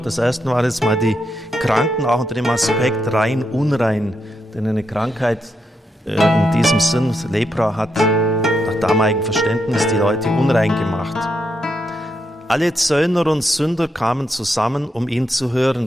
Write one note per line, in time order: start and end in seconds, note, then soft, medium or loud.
0.00 1.73 E3 medium
0.00 0.99 D5 medium
0.00 0.84 E5 medium
0.00 0.64 G5 soft
0.00 0.53 A5 soft
0.00 0.45 A#5 soft
0.82 1.59 A4 medium
1.53 1.82 A#4 medium
1.76 2.51 A4 medium
2.45 2.74 A#4 medium
2.62 5.31 A2 medium
2.68 5.73 A4 medium
6.18 8.88 E3 medium
6.18 7.70 E5 loud
6.64 7.52 D5 loud
7.52 8.24 A#4 loud
7.96 9.74 A2 medium
7.96 8.50 A4 loud
8.44 8.94 A#4 medium
8.88 9.41 A4 medium
9.35 9.73 A#4 medium
9.73 12.61 A2 medium
9.73 9.86 A#4 medium
9.80 12.59 A4 medium
10.24 12.12 E3 soft
10.69 12.62 A3 soft
11.15 13.13 A#3 soft
11.63 13.47 E4 soft